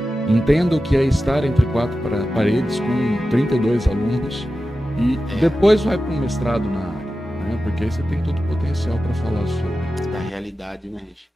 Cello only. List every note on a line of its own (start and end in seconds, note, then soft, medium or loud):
2.22 2.65 F#3 medium
2.63 3.50 G#3 medium
3.49 5.20 B3 loud
5.21 6.07 C#4 medium
6.05 6.94 B3 medium
6.92 8.23 A#3 loud
8.21 8.64 G#3 medium
8.64 9.08 G#3 medium
9.07 9.52 B3 medium
9.50 10.29 A#3 medium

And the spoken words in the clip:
Entenda o que é estar entre quatro paredes com 32 alunos e é. depois vai para um mestrado na área, né? Porque aí você tem todo o potencial para falar sobre. Da realidade, né, Regi?